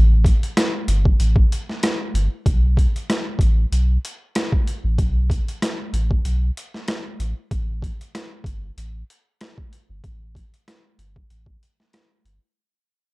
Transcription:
Already playing: A1
0.25 kick, closed hi-hat
0.43 closed hi-hat
0.57 cross-stick, snare, closed hi-hat
0.88 G1, closed hi-hat
1.05 kick
1.19 A1, closed hi-hat
1.36 kick
1.52 closed hi-hat
1.69 snare
1.83 cross-stick, snare, closed hi-hat
2.14 G1, closed hi-hat
2.46 B1, kick, closed hi-hat
2.77 kick, closed hi-hat
2.96 closed hi-hat
3.10 cross-stick, snare, closed hi-hat
3.39 A1, kick, closed hi-hat
3.72 B1, closed hi-hat
4.05 closed hi-hat
4.35 cross-stick, snare, closed hi-hat
4.52 kick
4.67 closed hi-hat
4.84 A1
4.98 B1, kick, closed hi-hat
5.30 kick, closed hi-hat
5.48 closed hi-hat
5.62 cross-stick, snare, closed hi-hat
5.93 A1, closed hi-hat
6.11 kick
6.25 B1, closed hi-hat
6.57 closed hi-hat
6.74 snare
6.88 cross-stick, snare, closed hi-hat
7.19 A1, closed hi-hat
7.51 A1, kick, closed hi-hat
7.82 kick, closed hi-hat
8.01 closed hi-hat
8.15 cross-stick, snare, closed hi-hat
8.44 G1, kick, closed hi-hat
8.77 A1, closed hi-hat
9.10 closed hi-hat
9.41 cross-stick, snare, closed hi-hat
9.58 kick
9.73 closed hi-hat
9.89 G1
10.04 A1, kick, closed hi-hat
10.35 kick, closed hi-hat
10.54 closed hi-hat
10.68 cross-stick, snare, closed hi-hat
10.98 G1, closed hi-hat
11.16 kick
11.30 A1, closed hi-hat
11.46 kick
11.63 closed hi-hat
11.80 snare
11.93 cross-stick, snare, closed hi-hat
12.25 G1, closed hi-hat

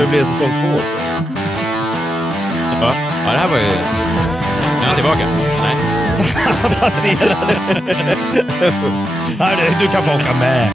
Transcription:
Already playing: B3
0.03 E2 E3
0.38 D3 D4
0.77 A2 A3
0.97 E2 E3
1.17 muted distorted electric guitar stroke
1.35 G2 G3
1.54 A2 A3
1.93 E2 E3
2.31 G2 G3
2.50 E2 E3
2.89 D3 D4
3.09 E2 E3
3.46 D3 D4
3.85 A2 A3
4.04 E2 E3
4.23 muted distorted electric guitar stroke
4.42 G2 G3
4.60 D3 D4
4.79 B2 B3
4.99 E2 E3
5.38 D3 D4
5.78 E2 E3
6.35 E2 E3
6.51 G2 F#4 G4
6.55 G3
6.93 D3 D4
7.14 E2 E3 D4
7.34 E4
7.51 G2 G3 D4
7.70 B3, muted distorted electric guitar stroke
7.86 A#3
7.90 D3 B3 D4
8.11 A2 A3
8.31 muted distorted electric guitar stroke
8.49 D3 D4
8.67 G2 G3
9.06 E2 E3
9.45 E2 E3
9.61 G2 F#4
9.66 G3 G4
10.02 D3 D4
10.22 E2 E3 D4
10.42 E4
10.60 G2 G3 D4

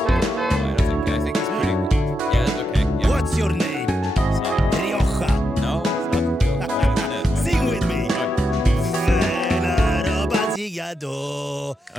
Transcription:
Already playing: A#3 E4 G4 A4 C#5 E5
0.09 F2, kick
0.22 snare, closed hi-hat
0.50 C#2, snare, closed hi-hat
0.78 D2 D4 E4 F#4 A4 C#5, kick, closed hi-hat
1.07 D2, closed hi-hat
1.35 D4 E4 F4 A4 C#5, snare, closed hi-hat
1.42 F#4
1.63 F#2, closed hi-hat
1.91 D3, kick, closed hi-hat
2.19 D4 E4 F#4 A4 B4, closed hi-hat
2.33 B2, kick
2.47 snare, closed hi-hat
2.75 C#2, kick, snare, closed hi-hat
3.03 D#2 C#4 D#4 F4 A4 C#5, kick, closed hi-hat
3.10 F#4
3.32 D#2, closed hi-hat
3.60 snare, closed hi-hat
3.74 F#5
3.88 F#2 G#5, closed hi-hat
4.02 A5, snare
4.16 G#1 C4 E4 F#4 G#4 D#5, kick, closed hi-hat
4.44 C4 E4 F#4 G#4 D5, closed hi-hat
4.52 D#5
4.58 F#1, kick
4.72 C6, snare, closed hi-hat
5.00 C2, kick, snare, closed hi-hat
5.28 C#2 B3 C#4 E4 G#4 C#5, kick, closed hi-hat
5.56 C#2, closed hi-hat
5.85 B3 C#4 E4 G#4 B4, snare, closed hi-hat
6.12 E2, closed hi-hat
6.40 C#3, kick, closed hi-hat
6.68 B3 C#4 E4 G#4 B4, closed hi-hat
6.83 A2, kick
6.96 snare, closed hi-hat
7.25 G#1, kick, closed hi-hat
7.52 A1 B3 E4 F#4 G4 B4, kick, closed hi-hat
7.60 C#5
7.81 A1, closed hi-hat
8.08 B3 E4 F#4 G4 C#5, snare, closed hi-hat
8.37 C#2, closed hi-hat
8.52 snare
8.65 A2, kick, closed hi-hat
8.93 B3 E4 F#4 G4 C#5, closed hi-hat
9.08 F#2, kick
9.21 F#5 A5, snare, closed hi-hat
9.35 G5
9.50 E2 E5, snare, closed hi-hat
9.64 C#5
9.77 D2 A3 E4 F4 G#4 C#5, kick, closed hi-hat
9.85 F#4
10.06 D2, closed hi-hat
10.33 A3 E4 F#4 G#4 C#5, snare, closed hi-hat

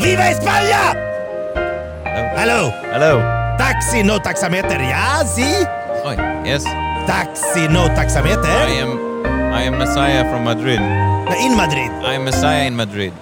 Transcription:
0.01 G#1 F4 G#4 C5 D#5
0.50 D5 F5
0.78 F4 G#4 C5 D#5
1.27 F4 G#4 D#5
1.55 D#2 F4 G#4 C5 D#5 F5
2.06 D#5 G5
2.31 F4 G#4 C5 D#5 F5 G5
2.48 G#5
2.81 F4 G#4 D5 F5
3.09 A#1 F4 G#4 A#4 D5 F5
3.59 G5 A#5
3.86 F4 G#4 A#4 D5
4.34 F4 G#4 D5
4.62 F2 F4 G#4 A#4 D5 G5
5.40 F4 G#4 A#4 D5 F5
5.89 F4 G#4 D5
6.16 D#2 D#4 G4 A#4 D#5 G5
6.66 G5 A#5
6.94 D#4 G4 A#4 D5
7.43 D#4 A#4 D5 F5
7.70 A#1 D#4 G4 A#4 D#5 G5
8.19 A#3 A#4 D5
8.48 D#4 G4 A#4
8.95 C5
9.24 C2 C4 G4 A#4 C5 D5
9.38 D#5
9.73 D4 D5 F5
10.01 D#4 G4 A#4 C5 D#5 G5
10.77 G2 D#4 G4 A#4 C5 G5 A#5
11.27 D#4 G4 A#4 C5 G5 A#5
11.55 D#2 D#4 G4 A#4 C5
12.04 D#4 A#4 C5
12.32 F2 C4 F4 G4 G#4 C5 F5

